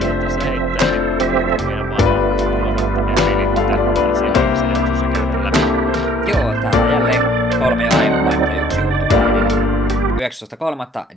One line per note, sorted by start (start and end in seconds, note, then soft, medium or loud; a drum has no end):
0.00 1.55 F1 medium
0.00 0.76 F3 soft
0.00 4.33 F3 medium
0.00 0.70 A3 medium
0.00 0.70 C4 medium
0.00 0.76 C4 soft
0.00 1.97 C4 medium
0.00 0.71 D4 medium
0.00 1.96 D4 medium
0.00 0.74 F4 medium
0.00 0.71 C5 medium
0.00 0.77 E5 soft
0.00 closed hi-hat soft
0.40 closed hi-hat soft
0.79 1.89 A3 medium
0.79 1.89 C4 medium
0.79 1.89 D4 medium
0.79 0.86 E4 soft
0.79 1.21 A4 loud
0.79 1.90 C5 medium
0.79 snare medium
0.79 clap medium
0.79 closed hi-hat medium
0.87 1.93 F4 soft
1.20 1.56 F3 soft
1.20 1.56 C4 soft
1.20 1.40 G4 medium
1.20 1.56 E5 soft
1.20 closed hi-hat soft
1.39 1.60 A4 medium
1.59 1.95 F1 medium
1.59 2.00 G4 medium
1.59 closed hi-hat soft
1.98 3.93 G1 loud
1.98 3.13 G2 medium
1.98 6.69 G3 medium
1.98 3.08 G3 medium
1.98 4.32 A3 soft
1.98 3.08 B3 medium
1.98 4.32 B3 soft
1.98 4.34 B3 medium
1.98 4.34 D4 medium
1.98 3.08 D4 medium
1.98 4.33 F4 medium
1.98 3.08 F4 medium
1.98 2.05 A#4 medium
1.98 kick medium
1.98 closed hi-hat medium
2.06 3.11 B4 medium
2.39 closed hi-hat soft
2.78 closed hi-hat soft
3.16 4.26 G3 medium
3.16 3.57 B3 medium
3.16 3.57 D4 medium
3.16 3.57 F4 medium
3.16 3.57 B4 medium
3.16 snare medium
3.16 clap loud
3.16 closed hi-hat medium
3.56 3.76 A4 medium
3.56 3.76 F5 medium
3.56 closed hi-hat soft
3.78 3.96 F4 medium
3.78 3.96 D5 medium
3.95 4.32 B1 medium
3.95 4.15 D4 medium
3.95 4.15 B4 medium
3.95 closed hi-hat soft
4.16 4.54 B3 soft
4.16 4.34 G4 medium
4.34 6.30 C2 medium
4.34 5.50 C3 medium
4.34 6.71 E3 medium
4.34 5.45 A#3 medium
4.34 4.88 A#3 soft
4.34 5.45 C4 medium
4.34 6.71 C4 medium
4.34 4.88 D4 soft
4.34 5.45 E4 medium
4.34 4.89 E4 soft
4.34 5.45 G4 medium
4.34 5.45 C5 medium
4.34 kick medium
4.34 closed hi-hat medium
4.75 5.16 G4 medium
4.75 closed hi-hat soft
5.15 5.24 A4 medium
5.15 closed hi-hat soft
5.34 5.43 A#4 medium
5.52 6.63 A#3 medium
5.52 5.89 A#3 soft
5.52 6.63 C4 medium
5.52 5.90 D4 soft
5.52 6.63 E4 medium
5.52 5.90 E4 medium
5.52 5.87 G4 medium
5.52 6.63 G4 medium
5.52 6.64 A4 medium
5.52 snare loud
5.52 clap loud
5.52 closed hi-hat medium
5.87 5.95 C5 medium
5.94 6.35 A#4 medium
5.94 snare soft
5.94 closed hi-hat soft
6.33 6.70 A1 medium
6.33 6.42 D5 medium
6.33 kick medium
6.33 closed hi-hat soft
6.53 6.74 C5 medium
6.72 7.88 A#1 medium
6.72 7.88 A#2 medium
6.72 7.91 F3 medium
6.72 7.82 A#3 medium
6.72 7.91 A#3 medium
6.72 7.27 C4 soft
6.72 7.82 D4 medium
6.72 7.91 D4 medium
6.72 7.28 D4 soft
6.72 7.83 F4 medium
6.72 7.83 A4 medium
6.72 7.27 A4 soft
6.72 7.07 A#4 medium
6.72 7.83 D5 medium
6.72 kick loud
6.72 closed hi-hat medium
7.07 7.14 C#5 medium
7.07 7.53 D5 medium
7.13 closed hi-hat soft
7.50 7.72 C5 medium
7.50 closed hi-hat soft
7.71 7.92 D5 medium
7.90 8.72 D2 medium
7.90 9.06 D3 soft
7.90 9.10 D3 medium
7.90 8.44 F#3 soft
7.90 9.09 F#3 medium
7.90 9.00 C4 medium
7.90 9.10 C4 medium
7.90 8.45 C4 soft
7.90 9.01 D#4 medium
7.90 9.09 D#4 medium
7.90 8.45 D#4 soft
7.90 9.01 F#4 soft
7.90 9.01 A4 medium
7.90 9.01 D5 medium
7.90 8.28 F#5 medium
7.90 snare medium
7.90 clap loud
7.90 closed hi-hat medium
8.30 8.72 D5 medium
8.30 closed hi-hat soft
8.70 9.07 F#1 medium
8.70 8.89 C5 medium
8.70 closed hi-hat soft
8.91 9.11 D5 medium
9.10 10.19 G1 loud
9.10 10.19 G2 medium
9.10 10.19 F3 medium
9.10 10.19 G3 medium
9.10 9.17 A3 medium
9.10 9.65 A#3 soft
9.10 10.19 D4 medium
9.10 10.19 F4 medium
9.10 9.50 F4 soft
9.10 10.19 G4 medium
9.10 9.65 A4 medium
9.10 9.52 A#4 medium
9.10 10.19 D5 medium
9.10 kick loud
9.10 closed hi-hat medium
9.16 10.19 A#3 medium
9.50 9.88 F4 medium
9.50 closed hi-hat soft
9.90 10.11 G4 medium
9.90 closed hi-hat soft
10.10 10.19 F4 medium